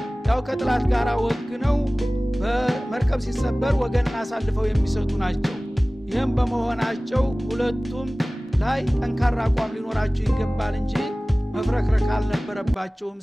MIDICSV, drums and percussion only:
0, 0, Header, 1, 2, 480
1, 0, Start_track
1, 0, Key_signature, -4, "minor"
1, 0, Tempo, 689655
1, 1386, Time_signature, 4, 2, 24, 8
1, 8868, End_track
2, 0, Start_track
2, 0, Title_t, "Drums"
2, 171, Note_on_c, 9, 42, 64
2, 178, Note_on_c, 9, 36, 100
2, 241, Note_off_c, 9, 42, 0
2, 248, Note_off_c, 9, 36, 0
2, 412, Note_on_c, 9, 42, 69
2, 482, Note_off_c, 9, 42, 0
2, 592, Note_on_c, 9, 36, 84
2, 655, Note_on_c, 9, 42, 68
2, 661, Note_off_c, 9, 36, 0
2, 725, Note_off_c, 9, 42, 0
2, 824, Note_on_c, 9, 42, 35
2, 893, Note_off_c, 9, 42, 0
2, 901, Note_on_c, 9, 42, 67
2, 908, Note_on_c, 9, 38, 100
2, 971, Note_off_c, 9, 42, 0
2, 977, Note_off_c, 9, 38, 0
2, 1139, Note_on_c, 9, 42, 55
2, 1144, Note_on_c, 9, 36, 97
2, 1209, Note_off_c, 9, 42, 0
2, 1213, Note_off_c, 9, 36, 0
2, 1301, Note_on_c, 9, 42, 33
2, 1371, Note_off_c, 9, 42, 0
2, 1383, Note_on_c, 9, 42, 89
2, 1452, Note_off_c, 9, 42, 0
2, 1627, Note_on_c, 9, 42, 56
2, 1696, Note_off_c, 9, 42, 0
2, 1868, Note_on_c, 9, 38, 119
2, 1871, Note_on_c, 9, 42, 91
2, 1938, Note_off_c, 9, 38, 0
2, 1941, Note_off_c, 9, 42, 0
2, 2093, Note_on_c, 9, 42, 66
2, 2099, Note_on_c, 9, 36, 101
2, 2163, Note_off_c, 9, 42, 0
2, 2169, Note_off_c, 9, 36, 0
2, 2334, Note_on_c, 9, 42, 72
2, 2404, Note_off_c, 9, 42, 0
2, 2574, Note_on_c, 9, 36, 88
2, 2583, Note_on_c, 9, 42, 70
2, 2643, Note_off_c, 9, 36, 0
2, 2652, Note_off_c, 9, 42, 0
2, 2746, Note_on_c, 9, 42, 35
2, 2748, Note_on_c, 9, 36, 96
2, 2816, Note_off_c, 9, 42, 0
2, 2817, Note_off_c, 9, 36, 0
2, 2822, Note_on_c, 9, 42, 74
2, 2828, Note_on_c, 9, 38, 103
2, 2891, Note_off_c, 9, 42, 0
2, 2898, Note_off_c, 9, 38, 0
2, 3064, Note_on_c, 9, 42, 55
2, 3134, Note_off_c, 9, 42, 0
2, 3229, Note_on_c, 9, 42, 35
2, 3298, Note_off_c, 9, 42, 0
2, 3304, Note_on_c, 9, 36, 105
2, 3307, Note_on_c, 9, 42, 83
2, 3374, Note_off_c, 9, 36, 0
2, 3377, Note_off_c, 9, 42, 0
2, 3543, Note_on_c, 9, 42, 58
2, 3613, Note_off_c, 9, 42, 0
2, 3788, Note_on_c, 9, 38, 115
2, 3791, Note_on_c, 9, 42, 91
2, 3857, Note_off_c, 9, 38, 0
2, 3861, Note_off_c, 9, 42, 0
2, 4014, Note_on_c, 9, 42, 68
2, 4020, Note_on_c, 9, 36, 98
2, 4084, Note_off_c, 9, 42, 0
2, 4090, Note_off_c, 9, 36, 0
2, 4256, Note_on_c, 9, 42, 78
2, 4325, Note_off_c, 9, 42, 0
2, 4434, Note_on_c, 9, 36, 85
2, 4501, Note_on_c, 9, 42, 69
2, 4503, Note_off_c, 9, 36, 0
2, 4571, Note_off_c, 9, 42, 0
2, 4667, Note_on_c, 9, 42, 32
2, 4737, Note_off_c, 9, 42, 0
2, 4741, Note_on_c, 9, 42, 73
2, 4747, Note_on_c, 9, 38, 106
2, 4810, Note_off_c, 9, 42, 0
2, 4817, Note_off_c, 9, 38, 0
2, 4980, Note_on_c, 9, 42, 52
2, 4984, Note_on_c, 9, 36, 97
2, 5050, Note_off_c, 9, 42, 0
2, 5054, Note_off_c, 9, 36, 0
2, 5147, Note_on_c, 9, 42, 35
2, 5217, Note_off_c, 9, 42, 0
2, 5224, Note_on_c, 9, 42, 83
2, 5294, Note_off_c, 9, 42, 0
2, 5464, Note_on_c, 9, 42, 58
2, 5533, Note_off_c, 9, 42, 0
2, 5620, Note_on_c, 9, 42, 32
2, 5689, Note_off_c, 9, 42, 0
2, 5707, Note_on_c, 9, 38, 117
2, 5710, Note_on_c, 9, 42, 85
2, 5777, Note_off_c, 9, 38, 0
2, 5780, Note_off_c, 9, 42, 0
2, 5935, Note_on_c, 9, 42, 65
2, 5940, Note_on_c, 9, 36, 100
2, 6005, Note_off_c, 9, 42, 0
2, 6010, Note_off_c, 9, 36, 0
2, 6175, Note_on_c, 9, 42, 78
2, 6182, Note_on_c, 9, 36, 87
2, 6244, Note_off_c, 9, 42, 0
2, 6251, Note_off_c, 9, 36, 0
2, 6413, Note_on_c, 9, 36, 83
2, 6418, Note_on_c, 9, 42, 67
2, 6483, Note_off_c, 9, 36, 0
2, 6487, Note_off_c, 9, 42, 0
2, 6582, Note_on_c, 9, 42, 34
2, 6587, Note_on_c, 9, 36, 93
2, 6652, Note_off_c, 9, 42, 0
2, 6656, Note_off_c, 9, 36, 0
2, 6660, Note_on_c, 9, 42, 66
2, 6666, Note_on_c, 9, 38, 100
2, 6730, Note_off_c, 9, 42, 0
2, 6736, Note_off_c, 9, 38, 0
2, 6899, Note_on_c, 9, 42, 52
2, 6909, Note_on_c, 9, 38, 36
2, 6969, Note_off_c, 9, 42, 0
2, 6978, Note_off_c, 9, 38, 0
2, 7063, Note_on_c, 9, 42, 33
2, 7132, Note_off_c, 9, 42, 0
2, 7140, Note_on_c, 9, 42, 87
2, 7144, Note_on_c, 9, 36, 99
2, 7210, Note_off_c, 9, 42, 0
2, 7214, Note_off_c, 9, 36, 0
2, 7385, Note_on_c, 9, 42, 60
2, 7454, Note_off_c, 9, 42, 0
2, 7624, Note_on_c, 9, 38, 115
2, 7627, Note_on_c, 9, 42, 88
2, 7693, Note_off_c, 9, 38, 0
2, 7697, Note_off_c, 9, 42, 0
2, 7855, Note_on_c, 9, 42, 67
2, 7860, Note_on_c, 9, 36, 99
2, 7924, Note_off_c, 9, 42, 0
2, 7930, Note_off_c, 9, 36, 0
2, 8095, Note_on_c, 9, 42, 72
2, 8164, Note_off_c, 9, 42, 0
2, 8273, Note_on_c, 9, 36, 82
2, 8339, Note_on_c, 9, 42, 67
2, 8343, Note_off_c, 9, 36, 0
2, 8409, Note_off_c, 9, 42, 0
2, 8506, Note_on_c, 9, 42, 34
2, 8575, Note_off_c, 9, 42, 0
2, 8580, Note_on_c, 9, 42, 66
2, 8587, Note_on_c, 9, 38, 102
2, 8650, Note_off_c, 9, 42, 0
2, 8656, Note_off_c, 9, 38, 0
2, 8821, Note_on_c, 9, 42, 52
2, 8824, Note_on_c, 9, 36, 91
2, 8868, Note_off_c, 9, 36, 0
2, 8868, Note_off_c, 9, 42, 0
2, 8868, End_track
0, 0, End_of_file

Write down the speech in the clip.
ያው ከጥላት ጋር ወግነው በመርከብ ሲሰበር ወገንን አሳልፈው የሚሰጡ ናቸው። ይህም በመሆናቸው ሁለቱም ላይ ጠንካራ አቋም ሊኖራችሁ ይገባል እንጂ መፍረክረክ አልነበረባቸውም